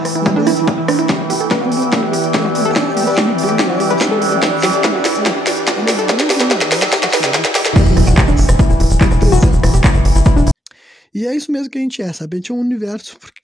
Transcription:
Already playing: E3 E4 B4 G5 E6, riser
0.05 cross-stick, open hi-hat
0.15 E4, closed hi-hat
0.26 E4, kick, closed hi-hat
0.36 D4
0.47 E4, cross-stick, open hi-hat
0.57 closed hi-hat
0.68 E5, kick, closed hi-hat
0.78 E5
0.88 D4, cross-stick, open hi-hat
0.99 E4, closed hi-hat
1.09 G4, kick, snare, closed hi-hat
1.15 D5
1.30 G4, open hi-hat
1.40 A4, closed hi-hat
1.51 B4, kick, snare, closed hi-hat
1.61 F#4
1.72 open hi-hat
1.82 closed hi-hat
1.93 G4, kick, snare, closed hi-hat
2.03 G4
2.13 G4, open hi-hat
2.24 closed hi-hat
2.34 G4, kick, snare, closed hi-hat
2.45 F#4
2.55 G4, open hi-hat
2.65 A4, closed hi-hat
2.76 D5, kick, snare, closed hi-hat
2.97 G4, open hi-hat
3.07 B4, closed hi-hat
3.18 G4, kick, snare, closed hi-hat
3.28 G4
3.38 open hi-hat
3.49 G4, closed hi-hat
3.59 G4, kick, snare, closed hi-hat
3.70 F#4
3.80 G4, open hi-hat
3.90 B4, closed hi-hat
4.01 G4, kick, snare, closed hi-hat
4.11 A4
4.22 G4, open hi-hat
4.32 G4, closed hi-hat
4.43 G4, kick, snare, closed hi-hat
4.63 G4, snare, open hi-hat
4.74 A4, closed hi-hat
4.84 B4, kick, snare, closed hi-hat
4.95 F#4
5.05 snare, open hi-hat
5.15 closed hi-hat
5.26 G4, kick, snare, closed hi-hat
5.36 G4
5.47 G4, snare, open hi-hat
5.57 closed hi-hat
5.68 G4, kick, snare, closed hi-hat
5.78 F#4
5.88 G4, snare, open hi-hat
5.99 A4, closed hi-hat
6.09 D5, kick, snare, closed hi-hat
6.20 snare
6.30 G4, snare, open hi-hat
6.40 B4, snare, closed hi-hat
6.51 G4, kick, snare, closed hi-hat
6.61 G4, snare
6.72 snare, open hi-hat
6.82 G4, snare, closed hi-hat
6.93 G4, kick, snare, closed hi-hat
7.03 F#4, snare
7.13 B4, snare, open hi-hat
7.24 G4, snare, closed hi-hat
7.34 F#4, kick, snare, closed hi-hat
7.45 F#4, snare
7.55 G4, snare, open hi-hat
7.66 A4, snare, closed hi-hat
7.76 E3 E4, kick, closed hi-hat, crash, sub drop, shaker
7.86 E1, shaker
7.97 E1 E4, cross-stick, open hi-hat
8.07 E1 F#4, closed hi-hat, shaker
8.17 G4, kick, clap, closed hi-hat, shaker
8.28 E1 D4, shaker
8.38 F#1, open hi-hat
8.48 E1, cross-stick, closed hi-hat, shaker
8.59 E4, kick, closed hi-hat, shaker
8.70 D1 E4, shaker
8.80 D1 E4, open hi-hat
8.90 D1, closed hi-hat, shaker
9.01 E4, kick, clap, closed hi-hat, shaker
9.11 E1 D4, cross-stick, shaker
9.22 E1 E4, open hi-hat
9.32 E1 F#4, closed hi-hat, shaker
9.43 B4, kick, closed hi-hat, shaker
9.53 E1, shaker
9.63 E1 E4, cross-stick, open hi-hat
9.74 E1 G4, closed hi-hat, shaker
9.84 E4, kick, clap, closed hi-hat, shaker
9.94 G1 E4, shaker
10.05 G1, open hi-hat
10.15 G1 E4, closed hi-hat, shaker
10.25 E4, kick, cross-stick, closed hi-hat, shaker
10.36 E1 D4, shaker
10.47 E1 E4, open hi-hat

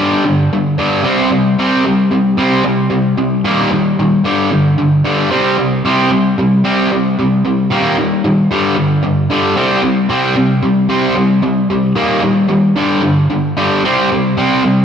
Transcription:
Already playing: G2
0.00 D3 G3
0.25 G2 D3
0.53 G2 D3
0.78 G2 D3 G3
1.04 C3 G3 C4
1.31 C3 G3
1.59 C3 G3 C4
1.85 C3 G3
2.11 C3 G3
2.37 C3 G3 C4
2.64 C3 G3
2.90 C3 G3
3.17 C3 G3
3.45 D#3 G3 A#3
3.71 D#3 G3
3.99 D#3 G3
4.24 G2 D3 G3
4.51 G2 D3
4.78 G2 D3
5.05 G2 D3 G3
5.30 C3 G3 C4
5.58 C3 G3
5.85 C3 G3 C4
6.11 C3 G3
6.38 C3 G3
6.65 C3 G3 C4
6.92 C3 G3
7.19 C3 G3
7.45 C3 G3
7.71 D#3 G3 A#3
7.98 D#3 G3
8.24 D#3 G3
8.51 G2 D3 G3
8.76 G2 D3
9.03 G2 D3
9.30 G2 D3 G3
9.57 C3 G3 C4
9.83 C3 G3
10.09 C3 G3 C4
10.36 C3 G3
10.63 C3 G3
10.89 C3 G3 C4
11.16 C3 G3
11.42 C3 G3
11.70 C3 G3
11.95 D#3 G3 A#3
12.21 D#3 G3
12.48 D#3 G3
12.76 G2 D3 G3
13.02 G2 D3
13.30 G2 D3
13.57 G2 D3 G3
13.84 C3 G3 C4
14.12 C3 G3
14.37 C3 G3 C4
14.64 C3 G3

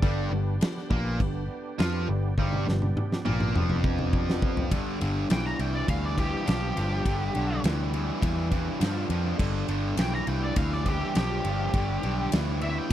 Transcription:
0.02 G1 G2 G3 B3 D4 G4, kick, crash
0.31 G1 G2
0.61 snare, crash
0.77 snare
0.90 A#1 A#2 A#3, kick
1.20 G1 G2, kick, crash
1.79 F2 F3 F4, snare, crash
2.08 G1 G2
2.38 G1 G2 G3 C4 D#4 G#4, kick
2.53 B3 D4 G4, high tom
2.67 G1 G2, snare
2.82 high tom
2.97 mid tom
3.12 snare
3.25 A#1 A#2 A#3, mid tom
3.40 mid tom
3.55 F1 F2 F3, mid tom
3.70 mid tom
3.84 kick
3.99 mid tom
4.13 kick
4.30 snare
4.42 kick
4.57 floor tom
4.71 G1 G2 D3 B3 D4 G4 D5, kick, ride
5.01 G1 G2 D3, ride
5.30 B1 G2 E3 G5, snare, ride
5.46 A#5, snare
5.59 C2 G2 E3 G5, ride
5.75 D5
5.88 D2 G2 E3 F5, kick, ride
6.05 D5
6.17 G2 E3 G4, kick, ride
6.45 B1 G2 F3 G4, snare, ride
6.76 G1 G2 F3, ride
7.05 G1 G2 D3 B3 D4 G4, kick, ride
7.35 B1 G2 D3, ride
7.64 D2 G2 E3, snare, ride
7.93 G2 E3, ride
8.21 E2 G2 E3, kick, ride
8.51 G2 E3, kick, ride
8.80 G2 F3, snare, ride
9.10 F2 G2 F3, ride
9.38 G1 G2 D3 C4 D#4 G#4 D#5, kick, crash
9.58 B3 D4 G4 D5
9.68 G1 G2 D3, ride
9.97 B1 G2 E3 G5, snare, ride
10.15 A#5, snare
10.26 C2 G2 E3 G5, ride
10.43 D5
10.55 D2 G2 E3 F5, kick, ride
10.72 D5, snare
10.85 G2 E3 G4, kick, ride
11.15 B1 G2 F3 G4, snare, ride
11.44 G1 G2 F3, ride
11.74 G1 G2 D3 B3 D4 G4 D5, kick, ride
12.03 B1 G2 D3, ride
12.32 D2 G2 E3, snare, ride
12.61 G2 E3 E5, ride
12.78 G5

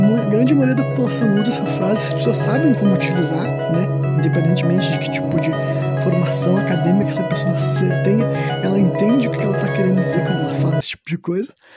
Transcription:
Already playing: F#2 C#3 D#3 F#3 G#3 B4 E5
0.03 B4 E5
0.17 G#3 G#4 D#5
0.32 E4 E5
0.47 F#3 F#4 E5
0.62 D#3 G#4
0.77 C#2 B4 C#5 E5
0.91 B4
1.06 G#3 C#4 D#5
1.21 D#3 G#4
1.36 G#3 F#5
1.51 C#4 G#5
1.66 C#3 D#4 E5 F#5
1.81 B4 E5
1.95 G#3 G#4 D#5
2.11 E4 E5
2.25 F#3 F#4 E5
2.40 D#3 G#4
2.55 C#5 E5
2.70 B4
2.85 G#3 C#4 D#5
3.00 D#3 G#4
3.15 G#3 F#5
3.30 C#4 G#5
3.45 C#3 D#4 E5 F#5
3.59 B4 E5
3.74 G#3 G#4 D#5
3.89 E4 E5
4.03 F#3 F#4 E5
4.19 D#3 G#4
4.33 F#2 B4 C#5 E5
4.48 B4
4.63 G#3 C#4 D#5
4.78 D#3 G#4
4.93 G#3 F#5
5.08 C#4 G#5
5.23 C#3 D#4
5.38 B4 E5
5.52 G#3 G#4 D#5
5.67 E4 E5
5.82 F#3 F#4 E5
5.97 G#4
6.12 C#5 E5
6.26 B4
6.41 G#3 C#4 D#5
6.56 D#3 G#4
6.71 G#3 F#5
6.86 C#4 G#5
7.01 C#3 D#4
7.16 B4 E5
7.30 G#3 G#4 D#5
7.45 E4 E5
7.59 F#3 F#4 E5
7.76 G#4
7.89 C#2 B4 C#5 E5
8.05 B4
8.19 G#3 C#4 D#5
8.34 D#3 G#4
8.49 G#3 F#5
8.64 C#4
8.79 C#3 D#4
8.94 B4 E5
9.08 G#3 D#5
9.23 E4 E5
9.38 F#3 F#4 E5
9.54 G#4
9.68 C#5 E5
9.83 B4
9.98 G#3 C#4 D#5
10.12 D#3 G#4
10.27 G#3 F#5
10.42 C#4
10.57 C#3 D#4
10.72 B4 E5

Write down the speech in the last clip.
grande maioria da população usa essa frase, as pessoas sabem como utilizar, né? Independentemente de que tipo de formação acadêmica essa pessoa tenha, ela entende o que ela está querendo dizer quando ela fala esse tipo de coisa.